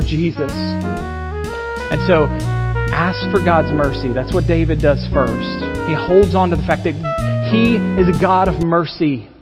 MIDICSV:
0, 0, Header, 1, 6, 480
1, 0, Start_track
1, 0, Key_signature, 5, "minor"
1, 0, Tempo, 477707
1, 14, Time_signature, 4, 2, 24, 8
1, 8670, End_track
2, 0, Start_track
2, 0, Title_t, "Trumpet"
2, 0, Program_c, 0, 56
2, 365, Note_on_c, 0, 61, 80
2, 534, Note_on_c, 0, 63, 80
2, 549, Note_off_c, 0, 61, 0
2, 830, Note_off_c, 0, 63, 0
2, 836, Note_on_c, 0, 65, 83
2, 1013, Note_on_c, 0, 66, 77
2, 1028, Note_off_c, 0, 65, 0
2, 1326, Note_on_c, 0, 68, 82
2, 1341, Note_off_c, 0, 66, 0
2, 1491, Note_on_c, 0, 70, 82
2, 1506, Note_off_c, 0, 68, 0
2, 1796, Note_off_c, 0, 70, 0
2, 1808, Note_on_c, 0, 71, 97
2, 1979, Note_on_c, 0, 70, 82
2, 1994, Note_off_c, 0, 71, 0
2, 2280, Note_off_c, 0, 70, 0
2, 2292, Note_on_c, 0, 63, 71
2, 2460, Note_on_c, 0, 66, 81
2, 2475, Note_off_c, 0, 63, 0
2, 2757, Note_off_c, 0, 66, 0
2, 2763, Note_on_c, 0, 70, 91
2, 2932, Note_on_c, 0, 71, 88
2, 2947, Note_off_c, 0, 70, 0
2, 4355, Note_off_c, 0, 71, 0
2, 5166, Note_on_c, 0, 73, 85
2, 5335, Note_on_c, 0, 72, 90
2, 5350, Note_off_c, 0, 73, 0
2, 5639, Note_off_c, 0, 72, 0
2, 5643, Note_on_c, 0, 71, 92
2, 5814, Note_on_c, 0, 70, 87
2, 5830, Note_off_c, 0, 71, 0
2, 6117, Note_off_c, 0, 70, 0
2, 6123, Note_on_c, 0, 68, 87
2, 6259, Note_off_c, 0, 68, 0
2, 7074, Note_on_c, 0, 76, 101
2, 7248, Note_on_c, 0, 75, 92
2, 7263, Note_off_c, 0, 76, 0
2, 7541, Note_off_c, 0, 75, 0
2, 7547, Note_on_c, 0, 73, 88
2, 7726, Note_on_c, 0, 71, 90
2, 7741, Note_off_c, 0, 73, 0
2, 8030, Note_on_c, 0, 69, 89
2, 8045, Note_off_c, 0, 71, 0
2, 8182, Note_off_c, 0, 69, 0
2, 8670, End_track
3, 0, Start_track
3, 0, Title_t, "Grand piano"
3, 0, Program_c, 1, 0
3, 826, Note_on_c, 1, 52, 73
3, 831, Note_on_c, 1, 58, 67
3, 833, Note_on_c, 1, 63, 64
3, 840, Note_on_c, 1, 68, 76
3, 963, Note_off_c, 1, 52, 0
3, 966, Note_off_c, 1, 58, 0
3, 967, Note_off_c, 1, 63, 0
3, 970, Note_off_c, 1, 68, 0
3, 3225, Note_on_c, 1, 54, 73
3, 3227, Note_on_c, 1, 59, 64
3, 3231, Note_on_c, 1, 64, 63
3, 3231, Note_on_c, 1, 71, 81
3, 3670, Note_off_c, 1, 54, 0
3, 3671, Note_off_c, 1, 59, 0
3, 3673, Note_off_c, 1, 64, 0
3, 3673, Note_off_c, 1, 71, 0
3, 3702, Note_on_c, 1, 51, 68
3, 3708, Note_on_c, 1, 56, 62
3, 3711, Note_on_c, 1, 61, 66
3, 3714, Note_on_c, 1, 66, 78
3, 4307, Note_off_c, 1, 51, 0
3, 4310, Note_off_c, 1, 56, 0
3, 4312, Note_off_c, 1, 61, 0
3, 4313, Note_off_c, 1, 66, 0
3, 5142, Note_on_c, 1, 54, 63
3, 5145, Note_on_c, 1, 49, 67
3, 5149, Note_on_c, 1, 64, 72
3, 5151, Note_on_c, 1, 59, 62
3, 5589, Note_off_c, 1, 54, 0
3, 5590, Note_off_c, 1, 49, 0
3, 5592, Note_off_c, 1, 64, 0
3, 5594, Note_off_c, 1, 59, 0
3, 5628, Note_on_c, 1, 51, 71
3, 5633, Note_on_c, 1, 56, 67
3, 5637, Note_on_c, 1, 61, 66
3, 5641, Note_on_c, 1, 63, 80
3, 6230, Note_off_c, 1, 51, 0
3, 6233, Note_off_c, 1, 56, 0
3, 6234, Note_off_c, 1, 61, 0
3, 6236, Note_off_c, 1, 63, 0
3, 7540, Note_on_c, 1, 54, 76
3, 7541, Note_on_c, 1, 59, 70
3, 7545, Note_on_c, 1, 64, 74
3, 7548, Note_on_c, 1, 68, 86
3, 8145, Note_off_c, 1, 54, 0
3, 8145, Note_off_c, 1, 59, 0
3, 8147, Note_off_c, 1, 64, 0
3, 8149, Note_off_c, 1, 68, 0
3, 8498, Note_on_c, 1, 52, 61
3, 8501, Note_on_c, 1, 57, 57
3, 8505, Note_on_c, 1, 66, 65
3, 8506, Note_on_c, 1, 63, 53
3, 8640, Note_off_c, 1, 52, 0
3, 8641, Note_off_c, 1, 57, 0
3, 8643, Note_off_c, 1, 63, 0
3, 8643, Note_off_c, 1, 66, 0
3, 8670, End_track
4, 0, Start_track
4, 0, Title_t, "Upright bass"
4, 0, Program_c, 2, 32
4, 8, Note_on_c, 2, 44, 78
4, 477, Note_off_c, 2, 44, 0
4, 486, Note_on_c, 2, 42, 91
4, 956, Note_off_c, 2, 42, 0
4, 968, Note_on_c, 2, 39, 82
4, 1437, Note_off_c, 2, 39, 0
4, 1447, Note_on_c, 2, 37, 84
4, 1917, Note_off_c, 2, 37, 0
4, 1921, Note_on_c, 2, 35, 82
4, 2389, Note_off_c, 2, 35, 0
4, 2395, Note_on_c, 2, 34, 89
4, 2871, Note_off_c, 2, 34, 0
4, 2880, Note_on_c, 2, 32, 86
4, 3354, Note_off_c, 2, 32, 0
4, 3364, Note_on_c, 2, 30, 80
4, 3836, Note_off_c, 2, 30, 0
4, 3842, Note_on_c, 2, 32, 84
4, 4315, Note_off_c, 2, 32, 0
4, 4328, Note_on_c, 2, 34, 95
4, 4798, Note_off_c, 2, 34, 0
4, 4803, Note_on_c, 2, 35, 83
4, 5276, Note_off_c, 2, 35, 0
4, 5290, Note_on_c, 2, 39, 82
4, 5760, Note_off_c, 2, 39, 0
4, 5770, Note_on_c, 2, 44, 81
4, 6074, Note_off_c, 2, 44, 0
4, 6248, Note_on_c, 2, 42, 89
4, 6718, Note_off_c, 2, 42, 0
4, 6731, Note_on_c, 2, 44, 83
4, 7034, Note_off_c, 2, 44, 0
4, 7211, Note_on_c, 2, 46, 80
4, 7679, Note_off_c, 2, 46, 0
4, 7686, Note_on_c, 2, 42, 81
4, 8156, Note_off_c, 2, 42, 0
4, 8165, Note_on_c, 2, 44, 89
4, 8635, Note_off_c, 2, 44, 0
4, 8670, End_track
5, 0, Start_track
5, 0, Title_t, "Muted upright bass strokes"
5, 6098, Note_on_c, 9, 29, 41
5, 6198, Note_off_c, 9, 29, 0
5, 7053, Note_on_c, 9, 29, 39
5, 7154, Note_off_c, 9, 29, 0
5, 8670, End_track
6, 0, Start_track
6, 0, Title_t, "Drums"
6, 10, Note_on_c, 9, 49, 73
6, 13, Note_on_c, 9, 36, 71
6, 111, Note_off_c, 9, 49, 0
6, 114, Note_off_c, 9, 36, 0
6, 487, Note_on_c, 9, 44, 62
6, 487, Note_on_c, 9, 51, 71
6, 587, Note_off_c, 9, 44, 0
6, 587, Note_off_c, 9, 51, 0
6, 813, Note_on_c, 9, 51, 45
6, 913, Note_off_c, 9, 51, 0
6, 970, Note_on_c, 9, 51, 59
6, 1071, Note_off_c, 9, 51, 0
6, 1447, Note_on_c, 9, 44, 53
6, 1447, Note_on_c, 9, 51, 67
6, 1547, Note_off_c, 9, 44, 0
6, 1547, Note_off_c, 9, 51, 0
6, 1771, Note_on_c, 9, 51, 47
6, 1776, Note_on_c, 9, 38, 43
6, 1871, Note_off_c, 9, 51, 0
6, 1876, Note_off_c, 9, 38, 0
6, 1928, Note_on_c, 9, 51, 60
6, 2028, Note_off_c, 9, 51, 0
6, 2407, Note_on_c, 9, 44, 56
6, 2407, Note_on_c, 9, 51, 70
6, 2507, Note_off_c, 9, 44, 0
6, 2507, Note_off_c, 9, 51, 0
6, 2889, Note_on_c, 9, 51, 62
6, 2990, Note_off_c, 9, 51, 0
6, 3372, Note_on_c, 9, 44, 53
6, 3372, Note_on_c, 9, 51, 66
6, 3472, Note_off_c, 9, 44, 0
6, 3472, Note_off_c, 9, 51, 0
6, 3855, Note_on_c, 9, 51, 62
6, 3955, Note_off_c, 9, 51, 0
6, 4337, Note_on_c, 9, 44, 53
6, 4337, Note_on_c, 9, 51, 73
6, 4437, Note_off_c, 9, 44, 0
6, 4437, Note_off_c, 9, 51, 0
6, 4820, Note_on_c, 9, 51, 59
6, 4920, Note_off_c, 9, 51, 0
6, 5145, Note_on_c, 9, 36, 68
6, 5245, Note_off_c, 9, 36, 0
6, 5295, Note_on_c, 9, 44, 49
6, 5295, Note_on_c, 9, 51, 57
6, 5396, Note_off_c, 9, 44, 0
6, 5396, Note_off_c, 9, 51, 0
6, 5774, Note_on_c, 9, 51, 61
6, 5875, Note_off_c, 9, 51, 0
6, 6257, Note_on_c, 9, 44, 54
6, 6257, Note_on_c, 9, 51, 77
6, 6357, Note_off_c, 9, 44, 0
6, 6357, Note_off_c, 9, 51, 0
6, 6579, Note_on_c, 9, 51, 47
6, 6581, Note_on_c, 9, 36, 60
6, 6680, Note_off_c, 9, 51, 0
6, 6682, Note_off_c, 9, 36, 0
6, 6738, Note_on_c, 9, 51, 64
6, 6839, Note_off_c, 9, 51, 0
6, 7214, Note_on_c, 9, 44, 57
6, 7214, Note_on_c, 9, 51, 60
6, 7315, Note_off_c, 9, 44, 0
6, 7315, Note_off_c, 9, 51, 0
6, 7685, Note_on_c, 9, 51, 64
6, 7786, Note_off_c, 9, 51, 0
6, 8015, Note_on_c, 9, 36, 49
6, 8115, Note_off_c, 9, 36, 0
6, 8169, Note_on_c, 9, 44, 61
6, 8169, Note_on_c, 9, 51, 67
6, 8174, Note_on_c, 9, 38, 39
6, 8270, Note_off_c, 9, 44, 0
6, 8270, Note_off_c, 9, 51, 0
6, 8275, Note_off_c, 9, 38, 0
6, 8495, Note_on_c, 9, 36, 55
6, 8495, Note_on_c, 9, 51, 45
6, 8595, Note_off_c, 9, 36, 0
6, 8596, Note_off_c, 9, 51, 0
6, 8670, End_track
0, 0, End_of_file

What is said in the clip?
Jesus. And so ask for God's mercy. That's what David does first. He holds on to the fact that he is a God of mercy